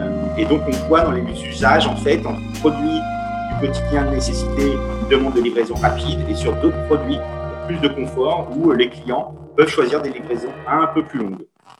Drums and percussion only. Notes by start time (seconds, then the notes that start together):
0.72 snare, hi-hat pedal
1.60 brush sweep, snare
2.54 snare, hi-hat pedal
3.53 brush sweep
4.59 snare, hi-hat pedal
5.35 snare
5.75 kick, crash
6.60 cymbal swell